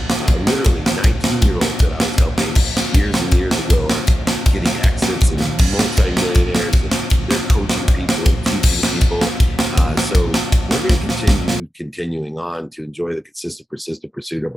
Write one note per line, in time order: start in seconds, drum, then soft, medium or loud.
0.10 snare loud
0.28 kick loud
0.28 ride medium
0.47 snare loud
0.64 kick loud
0.64 ride medium
0.86 snare loud
1.04 kick loud
1.04 ride medium
1.24 snare loud
1.42 kick loud
1.42 ride medium
1.61 snare loud
1.79 kick loud
1.79 ride medium
2.00 snare loud
2.18 kick loud
2.18 ride medium
2.38 snare loud
2.55 kick loud
2.55 crash loud
2.77 snare loud
2.94 kick loud
2.94 ride medium
3.14 snare loud
3.31 kick loud
3.31 ride medium
3.51 snare loud
3.70 kick loud
3.70 ride medium
3.90 snare loud
4.07 kick loud
4.07 ride medium
4.27 snare loud
4.46 kick loud
4.46 ride medium
4.66 snare loud
4.83 kick loud
4.83 ride medium
5.02 snare loud
5.21 kick loud
5.21 ride medium
5.41 snare medium
5.59 kick loud
5.59 crash loud
5.79 snare loud
5.97 kick loud
5.97 ride medium
6.17 snare loud
6.35 kick loud
6.35 ride medium
6.55 snare loud
6.73 kick loud
6.73 ride medium
6.91 snare loud
7.10 kick loud
7.10 ride medium
7.31 snare loud
7.50 kick loud
7.50 ride medium
7.69 snare loud
7.88 kick loud
7.88 ride medium
8.09 snare loud
8.26 kick loud
8.26 ride medium
8.46 snare loud
8.63 kick loud
8.63 crash loud
8.83 snare loud
9.01 kick loud
9.01 ride medium
9.21 snare loud
9.40 kick loud
9.40 ride medium
9.59 snare loud
9.77 kick loud
9.77 ride medium
9.97 snare loud
10.15 kick loud
10.15 ride medium
10.34 snare loud
10.52 kick loud
10.52 ride medium
10.71 snare loud
10.89 kick loud
10.89 snare medium
11.09 snare medium
11.27 kick loud
11.27 snare loud
11.48 snare loud